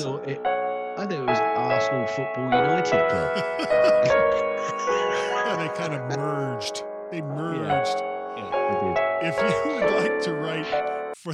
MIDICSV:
0, 0, Header, 1, 2, 480
1, 0, Start_track
1, 0, Tempo, 824176
1, 27, Time_signature, 9, 3, 24, 8
1, 1467, Tempo, 790514
1, 3387, Tempo, 811908
1, 4827, Tempo, 848656
1, 5787, Tempo, 909091
1, 6486, End_track
2, 0, Start_track
2, 0, Title_t, "Grand piano"
2, 0, Program_c, 0, 0
2, 0, Control_c, 0, 64, 127
2, 30, Note_on_c, 0, 35, 39
2, 36, Control_c, 0, 64, 0
2, 137, Control_c, 0, 64, 127
2, 260, Note_on_c, 0, 78, 64
2, 267, Note_on_c, 0, 73, 49
2, 722, Note_off_c, 0, 73, 0
2, 742, Note_off_c, 0, 78, 0
2, 743, Note_on_c, 0, 80, 77
2, 745, Note_on_c, 0, 64, 32
2, 745, Note_on_c, 0, 76, 55
2, 750, Note_on_c, 0, 69, 36
2, 971, Note_off_c, 0, 76, 0
2, 987, Note_off_c, 0, 80, 0
2, 989, Note_on_c, 0, 76, 66
2, 996, Note_on_c, 0, 73, 49
2, 1445, Note_off_c, 0, 64, 0
2, 1446, Note_off_c, 0, 35, 0
2, 1447, Note_off_c, 0, 69, 0
2, 1449, Note_off_c, 0, 73, 0
2, 1468, Note_on_c, 0, 78, 84
2, 1469, Note_off_c, 0, 76, 0
2, 1474, Note_on_c, 0, 64, 40
2, 1475, Note_on_c, 0, 54, 38
2, 1475, Note_on_c, 0, 71, 62
2, 1477, Note_on_c, 0, 68, 38
2, 1478, Control_c, 0, 64, 0
2, 1479, Note_on_c, 0, 40, 50
2, 1482, Note_on_c, 0, 59, 38
2, 1575, Control_c, 0, 64, 127
2, 1697, Note_off_c, 0, 71, 0
2, 1710, Note_on_c, 0, 76, 71
2, 1711, Note_off_c, 0, 78, 0
2, 1716, Note_on_c, 0, 71, 60
2, 2177, Note_off_c, 0, 54, 0
2, 2177, Note_off_c, 0, 71, 0
2, 2180, Note_off_c, 0, 64, 0
2, 2181, Note_off_c, 0, 59, 0
2, 2182, Note_off_c, 0, 40, 0
2, 2185, Note_off_c, 0, 68, 0
2, 2186, Note_on_c, 0, 75, 77
2, 2197, Note_on_c, 0, 71, 53
2, 2198, Note_off_c, 0, 76, 0
2, 2199, Note_on_c, 0, 32, 50
2, 2209, Control_c, 0, 64, 0
2, 2315, Control_c, 0, 64, 127
2, 2422, Note_off_c, 0, 71, 0
2, 2427, Note_on_c, 0, 73, 74
2, 2433, Note_off_c, 0, 75, 0
2, 2437, Note_on_c, 0, 70, 53
2, 2886, Note_off_c, 0, 70, 0
2, 2895, Note_on_c, 0, 71, 67
2, 2903, Note_on_c, 0, 68, 50
2, 2905, Note_off_c, 0, 73, 0
2, 2905, Note_on_c, 0, 54, 40
2, 3157, Note_on_c, 0, 78, 31
2, 3170, Note_on_c, 0, 83, 32
2, 3187, Note_on_c, 0, 87, 34
2, 3208, Note_on_c, 0, 92, 30
2, 3626, Note_off_c, 0, 68, 0
2, 3628, Note_on_c, 0, 63, 41
2, 3634, Note_on_c, 0, 68, 45
2, 4056, Note_off_c, 0, 54, 0
2, 4099, Note_off_c, 0, 71, 0
2, 4322, Note_off_c, 0, 32, 0
2, 4322, Note_off_c, 0, 63, 0
2, 4325, Note_off_c, 0, 68, 0
2, 4326, Note_off_c, 0, 78, 0
2, 4332, Note_off_c, 0, 83, 0
2, 4341, Note_off_c, 0, 87, 0
2, 4342, Note_on_c, 0, 30, 47
2, 4351, Note_off_c, 0, 92, 0
2, 4355, Control_c, 0, 64, 0
2, 4464, Control_c, 0, 64, 127
2, 4579, Note_on_c, 0, 78, 73
2, 4593, Note_on_c, 0, 73, 50
2, 5042, Note_off_c, 0, 73, 0
2, 5057, Note_on_c, 0, 80, 65
2, 5058, Note_off_c, 0, 78, 0
2, 5062, Note_on_c, 0, 66, 33
2, 5065, Note_on_c, 0, 68, 37
2, 5065, Note_on_c, 0, 73, 54
2, 5282, Note_off_c, 0, 73, 0
2, 5294, Note_off_c, 0, 80, 0
2, 5301, Note_on_c, 0, 73, 47
2, 5302, Note_on_c, 0, 76, 62
2, 5525, Note_off_c, 0, 73, 0
2, 5540, Note_on_c, 0, 73, 64
2, 5542, Note_off_c, 0, 76, 0
2, 5547, Note_on_c, 0, 70, 48
2, 5764, Note_off_c, 0, 30, 0
2, 5766, Note_off_c, 0, 66, 0
2, 5768, Note_off_c, 0, 68, 0
2, 5775, Note_off_c, 0, 70, 0
2, 5788, Note_off_c, 0, 73, 0
2, 5788, Note_on_c, 0, 74, 64
2, 5791, Note_on_c, 0, 54, 36
2, 5793, Note_on_c, 0, 64, 32
2, 5796, Note_on_c, 0, 69, 47
2, 5797, Note_on_c, 0, 38, 43
2, 5797, Note_on_c, 0, 60, 32
2, 5798, Control_c, 0, 64, 0
2, 5875, Control_c, 0, 64, 127
2, 6247, Note_off_c, 0, 69, 0
2, 6264, Note_off_c, 0, 74, 0
2, 6266, Note_on_c, 0, 78, 58
2, 6272, Note_on_c, 0, 74, 45
2, 6486, Note_off_c, 0, 38, 0
2, 6486, Note_off_c, 0, 54, 0
2, 6486, Note_off_c, 0, 60, 0
2, 6486, Note_off_c, 0, 64, 0
2, 6486, Note_off_c, 0, 74, 0
2, 6486, Note_off_c, 0, 78, 0
2, 6486, End_track
0, 0, End_of_file